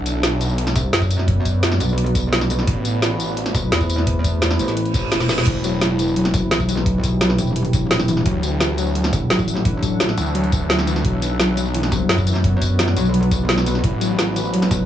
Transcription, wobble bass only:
0.76 C2
0.93 F#2
1.80 B1
3.55 B1
3.72 E2
4.59 A1
5.12 E1
6.34 F#1
6.51 B1
7.38 E1
9.13 E1
9.30 A1
11.92 C2
12.09 F#2
12.97 B1
14.71 B1

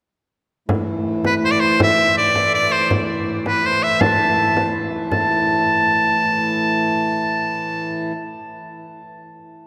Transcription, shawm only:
1.26 B4
1.45 C5
1.51 D5
1.60 C5
1.82 E5
2.17 D5
2.54 D5
2.72 C5
3.47 B4
3.66 C5
3.83 E5
4.01 A5
5.12 A5

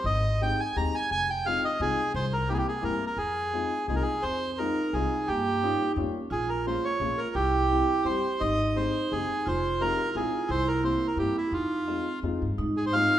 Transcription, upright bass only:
0.04 G#1
0.76 D#2
1.11 F1
1.80 C2
2.14 C2
2.83 G2
3.17 F2
3.88 C2
4.23 F2
4.93 C2
5.28 G2
5.96 F2
6.31 A#1
7.00 A#1
7.35 C2
8.05 G2
8.41 G#1
9.12 F#1
9.47 F1
10.15 A#1
10.49 C2
11.17 G2
11.51 F2
12.23 F2
12.42 G2
12.58 G#2

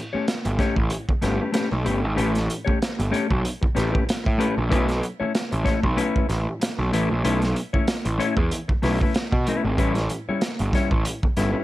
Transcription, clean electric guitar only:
0.13 A3 C#4 G4 C#5
0.45 muted clean electric guitar stroke
0.59 A3 C#4 G4 C#5
0.78 muted clean electric guitar stroke
0.91 muted clean electric guitar stroke
1.09 muted clean electric guitar stroke
1.21 A3 C#4 G4 B4
1.41 A3 C#4 G4 B4
1.52 A3 C#4 G4 B4
1.71 muted clean electric guitar stroke
1.84 A3 C#4 G4 B4
2.03 muted clean electric guitar stroke
2.16 A3 C#4 G4 B4
2.34 muted clean electric guitar stroke
2.47 muted clean electric guitar stroke
2.65 A3 C#4 G4 C#5
2.98 muted clean electric guitar stroke
3.11 A3 C#4 G4 C#5
3.29 muted clean electric guitar stroke
3.44 muted clean electric guitar stroke
3.61 muted clean electric guitar stroke
3.75 A3 C#4 G4 B4
3.92 A3 C#4 G4 B4
4.06 muted clean electric guitar stroke
4.24 muted clean electric guitar stroke
4.38 A3 C#4 G4 B4
4.57 muted clean electric guitar stroke
4.69 A3 C#4 E4 B4
4.89 muted clean electric guitar stroke
5.01 muted clean electric guitar stroke
5.20 A3 C#4 E4 C#5
5.51 muted clean electric guitar stroke
5.64 A3 C#4 E4 C#5
5.82 muted clean electric guitar stroke
5.96 A3 C#4 E4 B4
6.29 muted clean electric guitar stroke
6.46 muted clean electric guitar stroke
6.60 muted clean electric guitar stroke
6.79 muted clean electric guitar stroke
6.93 A3 C#4 E4 B4
7.11 muted clean electric guitar stroke
7.24 A3 C#4 E4 B4
7.41 muted clean electric guitar stroke
7.55 muted clean electric guitar stroke
7.73 A3 C#4 E4 C#5
8.05 muted clean electric guitar stroke
8.18 A3 C#4 E4 C#5
8.37 muted clean electric guitar stroke
8.52 muted clean electric guitar stroke
8.68 muted clean electric guitar stroke
8.82 A3 C#4 E4 B4
9.02 A3 C#4 E4 B4
9.16 muted clean electric guitar stroke
9.34 muted clean electric guitar stroke
9.48 A3 C#4 E4 B4
9.65 muted clean electric guitar stroke
9.78 G3 C#4 E4 B4
9.97 muted clean electric guitar stroke
10.11 muted clean electric guitar stroke
10.29 G3 C#4 E4 C#5
10.61 muted clean electric guitar stroke
10.74 G3 C#4 E4 C#5
10.92 muted clean electric guitar stroke
11.07 muted clean electric guitar stroke
11.24 muted clean electric guitar stroke
11.37 G3 C#4 E4 B4
11.52 G3 C#4 E4 B4

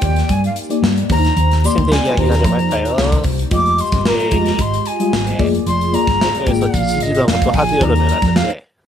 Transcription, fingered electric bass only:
0.02 D#2
0.29 G2
0.82 G2
1.10 D#2
1.37 D#2
1.78 D2
2.18 D#2
2.44 F2
2.71 D#2
2.98 C2
3.25 C2
3.52 F1
3.92 G1
4.32 F1
4.59 G#1
5.13 G#1
5.39 F1
5.66 F1
6.07 G1
6.47 G#1
6.74 A#1
7.00 G#1
7.27 F1
7.54 A#1
7.81 D#2
8.22 F2

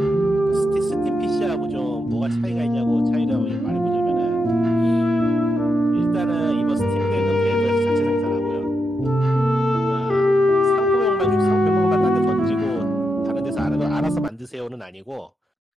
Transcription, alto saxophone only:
Already playing: G4
0.90 F4
2.42 A#3
3.26 C4
3.67 F4
4.46 E4
5.57 D4
6.79 A#4
8.99 A4
10.10 G4
11.21 F#4
12.39 E4
12.76 C#4
13.50 E4
13.56 D4

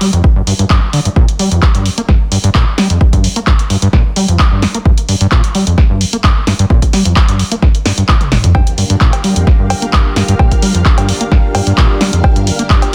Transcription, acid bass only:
0.01 G3
0.13 F2
0.36 G2
0.47 G2
0.59 G2
0.70 G2
0.93 D3
1.05 G2
1.16 A#2
1.39 G3
1.51 F2
1.75 G2
1.86 F2
1.98 A#3
2.09 G2
2.32 G2
2.44 G2
2.55 A#2
2.78 G3
2.90 F2
3.13 G2
3.24 F2
3.36 A#3
3.47 G2
3.70 G2
3.82 G2
3.93 A#2
4.16 G3
4.28 F2
4.52 G2
4.62 F2
4.75 A#3
4.85 G2
5.09 G2
5.21 G2
5.32 A#2
5.55 G3
5.67 F2
5.90 G2
6.01 F2
6.13 A#3
6.24 G2
6.47 G2
6.59 G2
6.70 A#2
6.93 G3
7.05 F2
7.28 G2
7.39 F2
7.51 A#3
7.62 G2
7.86 G2
7.98 G2
8.09 A#2
8.32 G1
8.44 F2
8.55 G2
8.78 G2
8.90 G2
9.01 A#2
9.24 G3
9.36 F2
9.59 G2
9.70 F2
9.82 A#3
9.93 G2
10.16 G2
10.28 G2
10.39 A#2
10.62 G3
10.75 F2
10.98 G2
11.09 F2
11.21 A#3
11.32 G2
11.55 G2
11.67 G2
11.78 A#2
12.01 G3
12.13 F2
12.36 G2
12.47 F2
12.59 A#3
12.70 G2

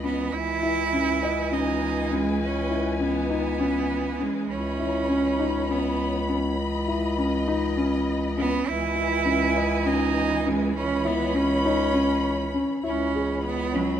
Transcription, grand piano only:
0.03 C#4
0.62 E4
0.93 C#4
1.23 D#5
1.51 C#4
2.11 C#4
2.70 E4
3.00 C#4
3.30 D#4
3.59 C#4
4.19 C#4
4.79 E4
5.09 C#4
5.39 D#4
5.69 C#4
6.28 C#4
6.88 E4
7.18 C#4
7.48 D#4
7.77 C#4
8.37 C#4
8.95 E4
9.25 C#4
9.56 D#5
9.85 C#4
10.46 C#4
11.05 E4
11.34 C#4
11.65 D#4
11.94 C#4
12.54 C#4
12.83 E4
13.14 G#4
13.74 C#4

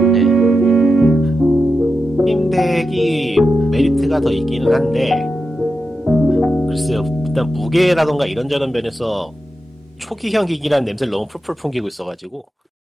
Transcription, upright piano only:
Already playing: F#2 C#4 A#4
0.00 F#4
0.21 C#4
0.41 A#4
0.61 F#4
0.82 C#4
1.01 D#2
1.39 C#4 F4
1.79 A#4
2.18 F#4 C#5
2.57 F#5
2.96 A#4
3.37 D#2 G#4
3.79 C#4
4.21 A#4
4.65 A#4 C#5
5.11 F#5
5.59 A#4
6.06 D#2 D#5
6.14 D#3
6.21 C#4
6.28 F#4
6.35 A#4
6.42 F#5

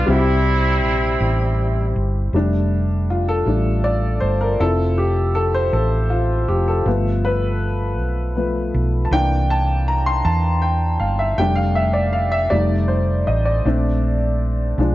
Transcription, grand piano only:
0.06 C3 G3 C4 E4
0.12 F#4
0.18 G4
2.34 G3 A3 D4
3.10 F4
3.29 A4
3.46 G3 A3 D4
3.84 D5
4.20 C5
4.41 A#4
4.60 F3 C4 E4 A4
4.98 G4
5.35 A4
5.54 C5
5.73 A4
6.10 F4
6.48 G4
6.68 A4
6.86 F3 A3 B3
7.25 B4
8.36 F3 A3 B3
9.05 A5
9.12 E3 A#3 D4 G5
9.50 A5
9.88 A#5
10.06 C6
10.25 A5
10.62 G5
10.99 F5
11.19 E5
11.38 G3 A3 D4 G5
11.55 F5
11.75 E5
11.93 D5
12.13 F5
12.32 E5
12.50 G3 A3 D#4 D5
12.88 C5
13.27 D#5
13.45 D5
13.65 A3 C4 D4
14.79 F3 G#3 D4

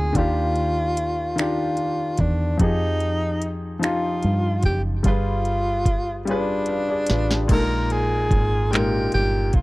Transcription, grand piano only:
Already playing: A#2 G#3 C4 D#4
0.13 D#3 D4
0.17 F4 G4
1.36 D#3 D4 F4
1.41 G4
2.57 F3 D#4 G4
2.63 G#4
3.79 F3 D#4 G4
3.85 F4
5.03 G3 F4 G#4
5.08 B4
6.25 G3 F4 G#4
6.31 B4
6.69 B4 F5
6.89 G#4 D5
7.09 F4 B4
7.30 D4 G4
7.48 A#2 G#3
7.52 D#4 A4
7.60 A#4
8.71 A#2 G#3 D#4
8.76 A#4

